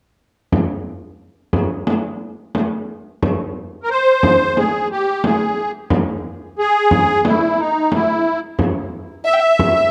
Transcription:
0.52 frame drum
1.53 frame drum
1.87 frame drum
2.55 frame drum
3.22 frame drum
3.83 A#4
3.90 C5
4.23 frame drum
4.57 G#4, frame drum
4.92 G4
5.24 G#4, frame drum
5.90 frame drum
6.59 G#4
6.91 frame drum
7.25 E4, frame drum
7.60 D#4
7.92 E4, frame drum
8.59 frame drum
9.24 E5
9.33 G5
9.40 E5
9.59 frame drum
9.76 E5

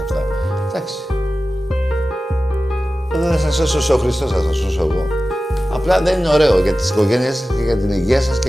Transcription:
Already playing: G#4 A#4
0.10 G1 C5
0.30 A#4
0.41 G2
0.50 G#4
1.10 G1 G4
1.70 C2 C5
1.91 A#4
2.10 G#4
2.30 C2
2.50 G4
2.70 G#4
3.11 A#4
3.30 C2 C5
3.50 A#4
3.70 G#4
4.30 C2 G4
4.90 G1 G4
5.10 A#4
5.30 G#4
5.50 G1
5.71 G4
5.90 G#4
6.31 A#4
6.50 G1 C5
6.70 A#4
6.81 G2
6.90 G#4
7.50 G1 G4
8.10 C2 C5
8.31 A#4

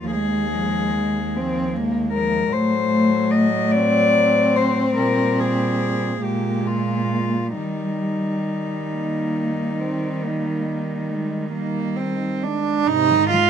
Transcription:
Already playing: D#2 F3 A#3 F4
0.11 G#3 G#4
0.16 G#3
0.54 F3
0.96 G#3
1.36 F3 C4
1.76 G#3 A#3
2.13 F3 G#3 A#4
2.53 A2 F#3 A3 C5
3.31 D#5
3.72 C4 D5
4.56 C5
4.97 A#2 G3 A#4
5.40 G#4
6.21 A#2 G#3 A#3 G4
6.67 F4
7.54 D#3 G3 D#4
8.92 A#3
9.79 C4
10.23 A#3
11.11 G#3
11.53 G3 A#3
11.96 C4
12.43 G#3 D4
12.87 G#2 C3 D#4 D#5
13.10 D#3
13.30 G#3 F4

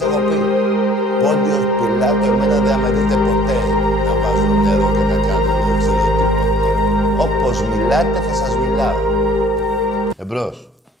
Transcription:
Already playing: G#1 G#3 G4 A#4 C5 D#6
0.77 G#1 A#5

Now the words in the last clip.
έχω πει, Πόντιος Πιλάτο, εμένα δεν θα με δείτε ποτέ να βάζω νερό και να κάνω δεν ξέρω τίποτα. Όπως μιλάτε θα σας μιλάω. Εμπρός.